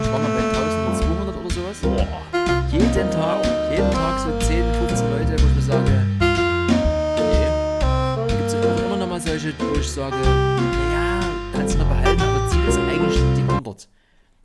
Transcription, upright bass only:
X:1
M:4/4
L:1/8
Q:"Swing" 1/4=124
K:Cdor
V:1 name="Upright bass" clef=bass
A,, z F,,2 D,, z =E,,2 | E,,2 C,,2 E,,2 D,,2 | G,,,2 A,,,2 B,,,2 C,,2 | G,,2 F,,2 E,,2 D,,2 |
C,,2 G,,2 F,, z E,,2 | D,,2 C,,2 A,,,2 G,,,2 | F,,,2 A,,, z =B,,,2 C,,2 |]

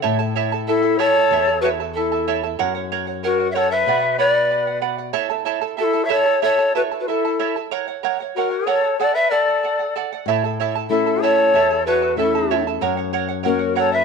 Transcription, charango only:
X:1
M:2/4
L:1/16
Q:1/4=94
K:Amix
V:1 name="Charango"
[EAcea] [EAa] [EAcea] [EAa] [EAea] [EAa] [EAcea] [EAa] | [EAcea] [EAa] [EAcea] [EAa] [EAea] [EAa] [EAcea] [EAa] | [^Acf] [cf] [Acf] [cf] [Acf] [cf] [Acf] [cf] | [Bdf] [df] [Bdf] [df] [Bdf] [df] [Bdf] [df] |
[EAcea] [EAa] [EAcea] [EAa] [EAea] [EAa] [EAcea] [EAa] | [EAcea] [EAa] [EAcea] [EAa] [EAea] [EAa] [EAcea] [EAa] | [^Acf] [cf] [Acf] [cf] [Acf] [cf] [Acf] [cf] | [Adf] [df] [Adf] [df] [Adf] [df] [Adf] [df] |
[EAcea] [EAa] [EAcea] [EAa] [EAea] [EAa] [EAcea] [EAa] | [EAcea] [EAa] [EAcea] [EAa] [EAea] [EAa] [EAcea] [EAa] | [^Acf] [cf] [Acf] [cf] [Acf] [cf] [Acf] [cf] |]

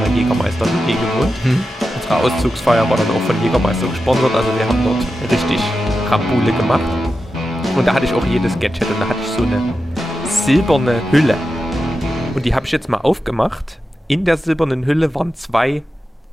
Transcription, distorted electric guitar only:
X:1
M:4/4
L:1/8
Q:1/4=103
K:E
V:1 name="Distorted electric guitar" clef=bass
[B,,B,] E,, [E,,E,] [A,,A,] z3 [E,,E,] | z [E,,E,] [F,,F,] [E,,E,] [F,,F,] E,, [A,,A,]2 | [B,,B,] E,, [E,,E,] [G,,G,]2 [F,,F,] [E,,E,]2 | z [E,,E,] [F,,F,] [E,,E,] [F,,F,] E,, [A,,A,]2 |
[B,,B,] E,, [E,,E,] [G,,G,]2 [F,,F,] [E,,E,]2 | [E,,B,,E,] [E,,B,,E,] z6 |]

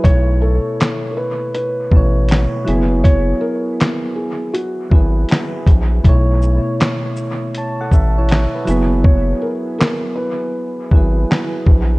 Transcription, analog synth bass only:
X:1
M:4/4
L:1/16
Q:"Swing 16ths" 1/4=80
K:F#phr
V:1 name="Analog synth bass" clef=bass
B,,,3 z6 z A,,,3 z F,,,2- | F,,,2 z8 ^G,,,2 z2 ^A,,,2 | B,,,3 z6 z A,,,3 z F,,,2- | F,,,2 z8 ^G,,,2 z2 ^A,,,2 |]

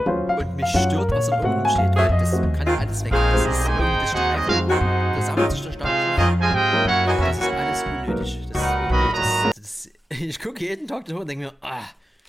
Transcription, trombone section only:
X:1
M:4/4
L:1/8
Q:"Swing" 1/4=177
K:Abmix
V:1 name="Trombone section"
z8 | z8 | [K:Ab] z2 [A,CF]2 [G,CE] [C,E,A,] [CEA]2 | [CE_G] [_G,CE] F [CEG]4 z |
z2 [A,CF]2 [A,CE] [C,F,A,] [A,CG]2 | [B,D_G] E [B,D_F] [B,DG]4 z | z2 [^A,,^D^F]2 [^D,^F,=B,] [A,,D,F,]3 |]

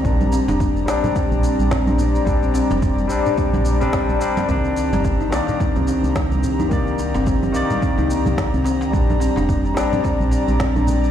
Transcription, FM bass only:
X:1
M:4/4
L:1/16
Q:"Swing 16ths" 1/4=108
K:Bbmix
V:1 name="FM bass" clef=bass
B,,,2 z F,,,3 B,,, z2 B,,, z B,,, z B,,,2 z | B,,,2 z F,,,3 B,,, z2 B,,,2 G,,, z B,,, z2 | C,,2 z G,,,3 C,, z2 C,, z C,, z C,,2 z | C,,2 z G,,,3 C,, z2 C,, z C,, z C,,2 z |
B,,,2 z F,,,3 B,,, z2 B,,, z B,,, z B,,,2 z |]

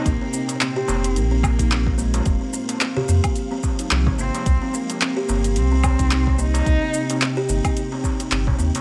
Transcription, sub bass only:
X:1
M:4/4
L:1/8
Q:"Swing 16ths" 1/4=109
K:Cm
V:1 name="Sub bass" clef=bass
B,,, z2 F,,, B,,,4 | F,,, z2 F,, z2 C,, A,,, | C,, z2 G,,, C,,4 | C,, z2 G,,, z2 G,,, E,, |]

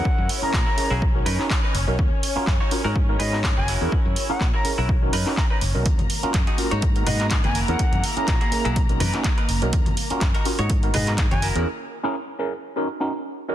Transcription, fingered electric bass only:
X:1
M:4/4
L:1/16
Q:"Swing 16ths" 1/4=124
K:Gb
V:1 name="Fingered electric bass" clef=bass
z G,, z2 B,, z2 C,,3 ^F,, z3 ^F,,, =B,,, | E,, z3 G,, z2 A,,3 A,,3 G,,,2 _F,, | z G,, z2 B,, z2 C,,3 ^F,, z3 ^F,,, =B,,, | z4 G,, z2 A,,3 A,,3 G,,,2 _F,, |
z G,, z2 B,, z2 C,,3 ^F,, z3 ^F,,, =B,,, | E,, z3 G,, z2 A,,3 A,,3 G,,,2 _F,, | z16 |]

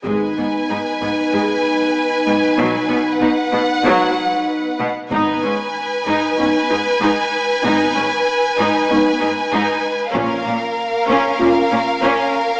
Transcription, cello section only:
X:1
M:4/4
L:1/8
Q:1/4=96
K:G#dor
V:1 name="Cello section" clef=bass
G,, G,, G,, G,, G,, z2 G,, | B,, B,, B,, B,, B,, z2 B,, | G,, G,, z G,, G,, G,, G,, z | G,, G,, z G,, G,, G,, G,, z |
A,, A,, z A,, A,, A,, A,, z |]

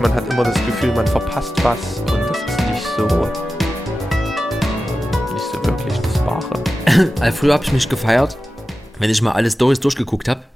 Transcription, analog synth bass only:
X:1
M:4/4
L:1/16
Q:"Swing 16ths" 1/4=118
K:Bm
V:1 name="Analog synth bass" clef=bass
A,,,2 z A,,, A,,2 E,,,4 z2 E,, z F,,, A,,, | B,,,2 z B,,, B,,2 z F,, E,,2 z2 E, z A,,, G,,, | A,,,2 z A,,, A,,2 B,,,4 z2 B,, z B,,, A,,, | B,,,2 z B,,, A,,,2 z2 E,,2 F,,2 E,,2 A,,,2- |
A,,,2 z A,,, A,,,2 E,,,4 E,,,2 G,,,2 F,,,2 |]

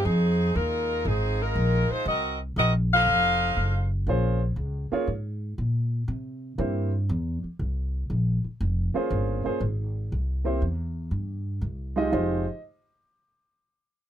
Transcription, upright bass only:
X:1
M:4/4
L:1/8
Q:"Swing" 1/4=119
K:Fm
V:1 name="Upright bass" clef=bass
F,,2 E,,2 A,,,2 B,,, z | C,,2 B,,,2 F,,,2 _G,,,2 | B,,,2 D,, z A,,2 B,,2 | C,2 G,,2 =E,, z C,,2 |
B,,, z F,,, z G,,, z A,,,2 | C,,2 =E,,2 G,,2 C,,2 | F,,, z6 z |]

